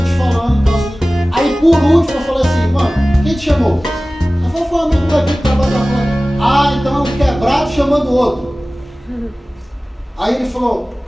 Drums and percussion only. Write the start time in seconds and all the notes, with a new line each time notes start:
0.31 closed hi-hat
0.66 kick, closed hi-hat
1.01 closed hi-hat
1.37 cross-stick, closed hi-hat
1.72 closed hi-hat
2.07 closed hi-hat
2.43 closed hi-hat
2.78 closed hi-hat
3.14 kick, closed hi-hat
3.49 kick, closed hi-hat
3.85 cross-stick, closed hi-hat
4.20 closed hi-hat
4.56 closed hi-hat
4.91 kick, closed hi-hat
5.09 snare
5.27 snare
5.45 snare
5.62 kick, ride
7.05 snare
7.23 kick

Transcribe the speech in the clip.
te falando e tal, assim. Aí por último eu falei assim, mano, quem te chamou? Aí foi um amigo meu aqui que trabalha, tá falando, ah, então é um quebrado chamando outro. Aí ele falou,